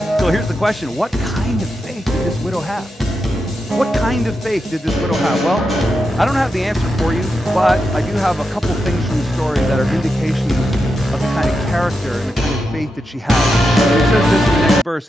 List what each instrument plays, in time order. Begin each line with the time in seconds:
Already playing: steel-string acoustic guitar G#2 D#3 G#3
0.19 steel-string acoustic guitar G#2 D#3, kick, open hi-hat
0.42 steel-string acoustic guitar G#2 D#3, open hi-hat
0.66 steel-string acoustic guitar G#2 D#3, open hi-hat
0.89 steel-string acoustic guitar G#2 D#3, open hi-hat
1.13 steel-string acoustic guitar G#2 D#3, kick, open hi-hat
1.36 steel-string acoustic guitar G#2 D#3, kick, open hi-hat
1.59 steel-string acoustic guitar G#2 D#3, open hi-hat
1.83 steel-string acoustic guitar G#2 D#3, open hi-hat
2.06 steel-string acoustic guitar C3 G3 C4, kick, open hi-hat
2.30 steel-string acoustic guitar C3 G3, open hi-hat
2.53 steel-string acoustic guitar C3 G3, open hi-hat
2.77 steel-string acoustic guitar C3 G3, open hi-hat
3.00 steel-string acoustic guitar C3 G3, kick, open hi-hat
3.24 steel-string acoustic guitar C3 G3, kick, open hi-hat
3.46 steel-string acoustic guitar C3 G3, open hi-hat
3.69 steel-string acoustic guitar C#3 G#3 C#4, open hi-hat
3.94 steel-string acoustic guitar C#3 G#3, kick, open hi-hat
4.17 steel-string acoustic guitar C#3 G#3, open hi-hat
4.41 steel-string acoustic guitar C#3 G#3, open hi-hat
4.64 steel-string acoustic guitar C#3 G#3, open hi-hat
4.88 steel-string acoustic guitar C#3 G#3, kick, snare
5.11 steel-string acoustic guitar C#3 G#3, snare
5.23 snare
5.34 steel-string acoustic guitar C#3 G#3, snare
5.57 steel-string acoustic guitar C#3 G#3, floor tom
5.69 snare
5.80 picked electric bass D#1, steel-string acoustic guitar D#2 A#2 D#3, kick, open hi-hat
6.04 picked electric bass D#1, open hi-hat
6.27 picked electric bass D#1, steel-string acoustic guitar D#2 A#2, open hi-hat
6.52 picked electric bass D#1, steel-string acoustic guitar D#2 A#2, open hi-hat
6.74 picked electric bass D#1, steel-string acoustic guitar D#2 A#2, kick, open hi-hat
6.98 picked electric bass D#1, steel-string acoustic guitar D#2 A#2, kick, open hi-hat
7.21 picked electric bass D#1, steel-string acoustic guitar D#2 A#2, open hi-hat
7.45 picked electric bass G#1, steel-string acoustic guitar G#2 D#3 G#3, open hi-hat
7.69 picked electric bass G#1, steel-string acoustic guitar G#2 D#3, kick, open hi-hat
7.92 picked electric bass G#1, steel-string acoustic guitar G#2 D#3, open hi-hat
8.15 picked electric bass G#1, steel-string acoustic guitar G#2 D#3, open hi-hat
8.39 steel-string acoustic guitar G#2 D#3, open hi-hat
8.62 picked electric bass G#1, steel-string acoustic guitar G#2 D#3, kick, open hi-hat
8.86 picked electric bass G#1, steel-string acoustic guitar G#2 D#3, kick, open hi-hat
9.09 picked electric bass B1, steel-string acoustic guitar G#2 D#3, open hi-hat
9.32 steel-string acoustic guitar G#2 D#3, open hi-hat
9.56 picked electric bass C2, steel-string acoustic guitar C3 G3 C4, kick, open hi-hat
9.79 picked electric bass C2, steel-string acoustic guitar C3 G3, open hi-hat
10.03 picked electric bass C2, steel-string acoustic guitar C3 G3, open hi-hat
10.26 picked electric bass C2, steel-string acoustic guitar C3 G3, open hi-hat
10.49 picked electric bass C2, steel-string acoustic guitar C3 G3, kick, open hi-hat
10.72 picked electric bass C2, steel-string acoustic guitar C3 G3, kick, open hi-hat
10.96 picked electric bass C2, steel-string acoustic guitar C3 G3, open hi-hat
11.20 picked electric bass C#2, steel-string acoustic guitar C#3 G#3 C#4, open hi-hat
11.43 picked electric bass C#2, steel-string acoustic guitar C#3 G#3, kick, open hi-hat
11.66 picked electric bass C#2, steel-string acoustic guitar C#3 G#3, open hi-hat
11.90 picked electric bass G1, steel-string acoustic guitar C#3 G#3, open hi-hat
12.13 steel-string acoustic guitar C#3 G#3, open hi-hat
12.36 kick, crash
13.30 picked electric bass A#1, overdriven electric guitar A#2 F3 A#3 D4 F4, lead electric guitar G4 G5, kick, crash
13.53 picked electric bass A#1, overdriven electric guitar A#3 D4 F4, lead electric guitar F4 F5, kick
13.76 picked electric bass A#1, overdriven electric guitar F3 A#3 D4 F4, snare, open hi-hat
14.00 picked electric bass A#1, kick
14.21 picked electric bass A#1, overdriven electric guitar A#2 F3 A#3, lead electric guitar D4 D5, open hi-hat
14.26 overdriven electric guitar D4 F4
14.45 picked electric bass G#1, overdriven electric guitar D4 F4, lead electric guitar D4 D5, kick
14.49 overdriven electric guitar A#3
14.69 picked electric bass C2, overdriven electric guitar F3 A#3 D4, snare, open hi-hat
14.73 overdriven electric guitar F4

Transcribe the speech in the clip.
So here's the question. What kind of faith did this widow have? What kind of faith did this widow have? Well, I don't have the answer for you, but I do have a couple things from the story that are indications of the kind of character and the kind of faith that she had. And it says this in the next verse.